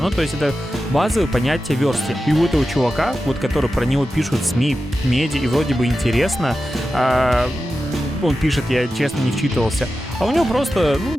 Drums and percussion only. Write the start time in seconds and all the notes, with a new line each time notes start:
0.12 kick, open hi-hat
0.49 open hi-hat
0.73 snare, open hi-hat
1.10 kick, open hi-hat
1.21 kick
1.33 kick, open hi-hat
1.70 open hi-hat
1.93 snare, open hi-hat
2.30 open hi-hat
2.53 kick, open hi-hat
2.91 open hi-hat
3.13 snare, open hi-hat
3.50 kick, open hi-hat
3.62 kick
3.73 kick, open hi-hat
4.10 open hi-hat
4.32 snare, open hi-hat
4.70 open hi-hat
4.92 kick, open hi-hat
5.30 open hi-hat
5.53 snare, open hi-hat
5.90 kick, open hi-hat
6.02 kick
6.13 kick, open hi-hat
6.51 open hi-hat
6.73 snare, open hi-hat
7.10 open hi-hat
7.32 kick, open hi-hat
7.70 open hi-hat
7.92 snare, open hi-hat
8.30 kick, open hi-hat
8.41 kick
8.53 kick, open hi-hat
8.91 open hi-hat
9.15 snare
9.33 high tom
9.52 mid tom
9.63 floor tom
9.74 kick, crash
10.11 open hi-hat
10.34 snare, open hi-hat
10.71 kick, open hi-hat
10.83 kick
10.94 kick, open hi-hat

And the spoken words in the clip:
Ну то есть это базовое понятие версти. И у этого чувака, вот который про него пишут СМИ, медиа, и вроде бы интересно. А, он пишет, я честно не вчитывался. А у него просто, ну,